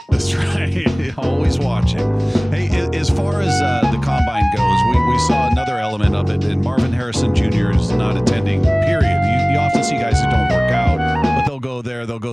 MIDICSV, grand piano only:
0, 0, Header, 1, 2, 480
1, 0, Start_track
1, 0, Key_signature, 6, "major"
1, 0, Tempo, 740741
1, 77, Time_signature, 4, 2, 24, 8
1, 7436, End_track
2, 0, Start_track
2, 0, Title_t, "Grand piano"
2, 0, Program_c, 0, 0
2, 57, Note_on_c, 0, 56, 59
2, 63, Note_on_c, 0, 61, 52
2, 67, Note_on_c, 0, 65, 58
2, 72, Note_on_c, 0, 66, 53
2, 79, Note_on_c, 0, 68, 48
2, 121, Note_on_c, 0, 70, 73
2, 129, Note_off_c, 0, 68, 0
2, 423, Note_off_c, 0, 56, 0
2, 426, Note_off_c, 0, 61, 0
2, 428, Note_off_c, 0, 65, 0
2, 431, Note_off_c, 0, 66, 0
2, 455, Note_off_c, 0, 70, 0
2, 784, Note_on_c, 0, 58, 90
2, 790, Note_on_c, 0, 62, 73
2, 796, Note_on_c, 0, 65, 81
2, 800, Note_on_c, 0, 68, 78
2, 806, Note_on_c, 0, 71, 93
2, 974, Note_off_c, 0, 58, 0
2, 977, Note_off_c, 0, 62, 0
2, 980, Note_off_c, 0, 65, 0
2, 981, Note_off_c, 0, 68, 0
2, 985, Note_off_c, 0, 71, 0
2, 1262, Note_on_c, 0, 57, 78
2, 1270, Note_on_c, 0, 62, 71
2, 1275, Note_on_c, 0, 66, 71
2, 1281, Note_on_c, 0, 67, 69
2, 1287, Note_on_c, 0, 71, 86
2, 1568, Note_off_c, 0, 57, 0
2, 1572, Note_off_c, 0, 62, 0
2, 1574, Note_off_c, 0, 66, 0
2, 1577, Note_off_c, 0, 67, 0
2, 1580, Note_off_c, 0, 71, 0
2, 1747, Note_on_c, 0, 56, 74
2, 1754, Note_on_c, 0, 61, 62
2, 1762, Note_on_c, 0, 65, 60
2, 1764, Note_on_c, 0, 66, 72
2, 1774, Note_on_c, 0, 70, 86
2, 1980, Note_off_c, 0, 56, 0
2, 1990, Note_off_c, 0, 61, 0
2, 1990, Note_on_c, 0, 56, 63
2, 1992, Note_off_c, 0, 65, 0
2, 1998, Note_off_c, 0, 66, 0
2, 1999, Note_on_c, 0, 61, 67
2, 2002, Note_on_c, 0, 65, 57
2, 2005, Note_off_c, 0, 70, 0
2, 2008, Note_on_c, 0, 66, 66
2, 2014, Note_on_c, 0, 70, 85
2, 2292, Note_off_c, 0, 56, 0
2, 2296, Note_off_c, 0, 61, 0
2, 2298, Note_off_c, 0, 65, 0
2, 2301, Note_off_c, 0, 66, 0
2, 2304, Note_off_c, 0, 70, 0
2, 3181, Note_on_c, 0, 46, 68
2, 3188, Note_on_c, 0, 61, 63
2, 3195, Note_on_c, 0, 63, 60
2, 3202, Note_on_c, 0, 66, 53
2, 3202, Note_on_c, 0, 71, 65
2, 3487, Note_off_c, 0, 46, 0
2, 3491, Note_off_c, 0, 61, 0
2, 3494, Note_off_c, 0, 63, 0
2, 3498, Note_off_c, 0, 66, 0
2, 3498, Note_off_c, 0, 71, 0
2, 3908, Note_on_c, 0, 56, 60
2, 3911, Note_on_c, 0, 61, 55
2, 3917, Note_on_c, 0, 65, 55
2, 3922, Note_on_c, 0, 66, 57
2, 3931, Note_on_c, 0, 70, 66
2, 4268, Note_off_c, 0, 56, 0
2, 4270, Note_off_c, 0, 61, 0
2, 4273, Note_off_c, 0, 65, 0
2, 4276, Note_off_c, 0, 66, 0
2, 4280, Note_off_c, 0, 70, 0
2, 4626, Note_on_c, 0, 46, 83
2, 4631, Note_on_c, 0, 62, 74
2, 4638, Note_on_c, 0, 65, 77
2, 4645, Note_on_c, 0, 68, 77
2, 4649, Note_on_c, 0, 71, 85
2, 5103, Note_off_c, 0, 62, 0
2, 5107, Note_on_c, 0, 57, 85
2, 5113, Note_on_c, 0, 62, 73
2, 5120, Note_on_c, 0, 66, 70
2, 5124, Note_off_c, 0, 71, 0
2, 5126, Note_on_c, 0, 67, 66
2, 5134, Note_on_c, 0, 71, 91
2, 5314, Note_off_c, 0, 46, 0
2, 5319, Note_off_c, 0, 65, 0
2, 5323, Note_off_c, 0, 68, 0
2, 5329, Note_off_c, 0, 57, 0
2, 5338, Note_off_c, 0, 62, 0
2, 5339, Note_on_c, 0, 57, 76
2, 5344, Note_off_c, 0, 66, 0
2, 5347, Note_on_c, 0, 62, 76
2, 5349, Note_off_c, 0, 67, 0
2, 5353, Note_off_c, 0, 71, 0
2, 5354, Note_on_c, 0, 66, 71
2, 5359, Note_on_c, 0, 67, 73
2, 5363, Note_on_c, 0, 71, 86
2, 5646, Note_off_c, 0, 57, 0
2, 5650, Note_off_c, 0, 62, 0
2, 5653, Note_off_c, 0, 66, 0
2, 5656, Note_off_c, 0, 67, 0
2, 5658, Note_off_c, 0, 71, 0
2, 6304, Note_on_c, 0, 56, 75
2, 6309, Note_on_c, 0, 61, 65
2, 6314, Note_on_c, 0, 65, 63
2, 6322, Note_on_c, 0, 66, 66
2, 6325, Note_on_c, 0, 70, 71
2, 6667, Note_off_c, 0, 56, 0
2, 6669, Note_off_c, 0, 61, 0
2, 6672, Note_off_c, 0, 65, 0
2, 6676, Note_off_c, 0, 66, 0
2, 6677, Note_off_c, 0, 70, 0
2, 7028, Note_on_c, 0, 59, 59
2, 7031, Note_on_c, 0, 61, 59
2, 7036, Note_on_c, 0, 63, 54
2, 7045, Note_on_c, 0, 66, 55
2, 7051, Note_on_c, 0, 70, 71
2, 7389, Note_off_c, 0, 59, 0
2, 7390, Note_off_c, 0, 61, 0
2, 7393, Note_off_c, 0, 63, 0
2, 7397, Note_off_c, 0, 66, 0
2, 7400, Note_off_c, 0, 70, 0
2, 7436, End_track
0, 0, End_of_file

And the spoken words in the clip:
That's right. Always watching. Hey, as far as uh, the combine goes, we, we saw another element of it, and Marvin Harrison Jr. is not attending, period. You, you often see guys that don't work out, but they'll go there, they'll go